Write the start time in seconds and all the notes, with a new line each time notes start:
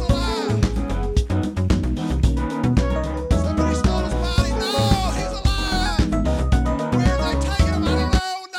Already playing: B4
0.09 A1 G#3 B3 C#4 C#5, muted clean electric guitar stroke, kick, closed hi-hat, muted conga
0.22 B3 C#4 A4, closed hi-hat
0.28 A4
0.36 B3 C#4 G#4, closed hi-hat
0.45 G#4, muted clean electric guitar stroke, high conga
0.50 A2, closed hi-hat
0.63 A1, muted clean electric guitar stroke, kick, snare, clap, muted conga
0.76 B3 C#4 G#4, closed hi-hat, muted conga, high conga
0.89 F#1 E3 B3 E4, closed hi-hat, low conga
1.03 muted clean electric guitar stroke, closed hi-hat
1.16 muted clean electric guitar stroke, kick, closed hi-hat
1.30 F#2 E3 B3 D#4, closed hi-hat, muted conga
1.43 muted clean electric guitar stroke, closed hi-hat, high conga
1.57 F#2, muted clean electric guitar stroke, closed hi-hat
1.70 F#2 E3 G#3 B3 D#4, muted clean electric guitar stroke, kick, snare, clap, muted conga, high conga
1.83 B1, muted clean electric guitar stroke, closed hi-hat, muted conga, high conga
1.97 E3 B3 D#4, open hi-hat, low conga
2.10 C2, muted clean electric guitar stroke, closed hi-hat
2.23 B1 D#3 A#3 C#4, muted clean electric guitar stroke, kick, closed hi-hat, muted conga
2.37 C#4 D#4 B4, closed hi-hat, muted conga
2.50 A#3 C#4 D#4 A#4 B4, closed hi-hat
2.64 B2 B3, muted clean electric guitar stroke, closed hi-hat, high conga
2.77 B1 C#4 B4 C#5, muted clean electric guitar stroke, kick, snare, clap, muted conga
2.90 C#4 D#4 A#4, closed hi-hat, muted conga, high conga
2.96 D#5
3.03 C#2 C#4 D#4 B4, closed hi-hat, low conga
3.14 B4, muted clean electric guitar stroke, closed hi-hat
3.30 E2 F#3 G#3 C#4 D#4 C#5 E5, muted clean electric guitar stroke, kick, closed hi-hat, muted conga
3.44 G#3 D#4 G#4, closed hi-hat, muted conga
3.57 D#2 G#3 B3 D#4 F#4 B4 D#5, closed hi-hat, high conga
3.70 muted clean electric guitar stroke, closed hi-hat
3.84 B1 F#3 F#4, muted clean electric guitar stroke, kick, snare, clap, high conga
3.97 G#3 D#4 F#4, closed hi-hat, muted conga, high conga
4.10 A#1 G#3 D#4 F#4 B4, open hi-hat, low conga
4.24 muted clean electric guitar stroke, closed hi-hat
4.37 A1 G#3 B3 C#4 C#5, muted clean electric guitar stroke, kick, closed hi-hat
4.51 B3 C#4 A4, closed hi-hat
4.56 A4
4.64 B3 C#4 G#4, closed hi-hat
4.74 C#5, muted clean electric guitar stroke, closed hi-hat, high conga
4.78 A2
4.91 A1, muted clean electric guitar stroke, kick, snare, clap
5.04 B3 C#4 G#4, closed hi-hat, muted conga, high conga
5.17 F#1 E3 B3 E4, closed hi-hat, low conga
5.31 muted clean electric guitar stroke, closed hi-hat
5.45 F#1, muted clean electric guitar stroke, kick, closed hi-hat, muted conga
5.58 E3 B3 D#4, closed hi-hat, muted conga
5.71 E1 E3 B3 D#4 F#5, closed hi-hat, high conga
5.85 G#5, muted clean electric guitar stroke, closed hi-hat
5.98 E3 G#3 B3 D#4, muted clean electric guitar stroke, kick, snare, clap, high conga
6.12 G#1 E5, muted clean electric guitar stroke, closed hi-hat, muted conga, high conga
6.25 C#2 E3 B3 D#4 D#5, open hi-hat, low conga
6.38 C2, muted clean electric guitar stroke, closed hi-hat
6.52 B1 D#3 A#3 C#4 F#5, muted clean electric guitar stroke, kick, closed hi-hat
6.65 C#4 D#4 B4 D#5, closed hi-hat, muted conga
6.79 A#3 C#4 D#4 A#4 B4 D#5, closed hi-hat
6.92 B2 B3 B4, muted clean electric guitar stroke, closed hi-hat, high conga
7.05 B1 C#4 C#5, muted clean electric guitar stroke, kick, snare, clap, muted conga
7.19 C#4 D#4 A#4 D#5, closed hi-hat, muted conga, high conga
7.32 C#2 C#4 D#4 B4 C#5, closed hi-hat, low conga
7.46 muted clean electric guitar stroke, closed hi-hat
7.59 E2 F#3 G#3 C#4 D#4 C#5 E5, muted clean electric guitar stroke, kick, closed hi-hat
7.72 G#3 D#4 G#4, closed hi-hat, muted conga
7.86 D#2 G#3 B3 D#4 F#4 B4 C#5, closed hi-hat, high conga
7.99 muted clean electric guitar stroke, closed hi-hat
8.13 B1 F#3 F#4, muted clean electric guitar stroke, kick, snare, clap, muted conga, high conga